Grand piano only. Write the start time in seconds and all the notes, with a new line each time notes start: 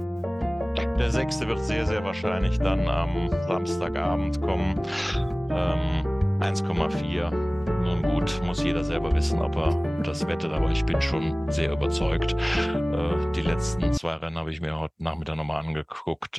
Already playing: F3 F4 F5
0.24 A#3 A#4 C#5
0.41 F3 F4 F5
0.60 A#3 A#4 C#5
0.77 A#3 A#4 C#5
1.13 D#3 D#4 D#5
1.50 G3 G4 A#4
1.69 D#3 D#4 D#5
1.87 A3 A4 C5
2.23 A3 A4 C5
2.60 D3 D4 D5
2.78 D3 D4 D5
3.14 F3 F4 A4
3.32 D3 D4 D5
3.50 F3 F4 A4
3.68 F3 F4 A4
4.05 D3 D4 D5
4.41 F3 F4 G#4
4.59 D3 D4 D5
4.77 F3 F4 G4
5.14 F3 F4 G4
5.50 D#3 D#4 D#5
5.67 D#3 D#4 D#5
6.04 G3 G4 A#4
6.39 G3 G4 A#4
6.76 G3 G4 A#4
6.94 D3 D4 D5
7.32 F#3 F#4 A4
7.67 F#3 F#4 A4
8.04 D3 D4 D5
8.21 F#3 F#4 A4
8.58 D3 D4 D5
8.93 F3 F4 G4
9.30 F3 F4 G4
9.65 F3 F4 G4
9.84 D3 D4 D5
10.20 G3 G4 A#4
10.56 E3 E4 G4
10.94 C#3 C#4 C#5
11.11 E3 E4 G4
11.47 D3 D4 D5
11.83 F3 F4 A4
12.19 F3 F4 A4
12.56 F3 F4 A4
12.74 D3 D4 D5
13.10 F#3 F#4 A4
13.45 F#3 F#4 A4
13.82 D3 D4 D5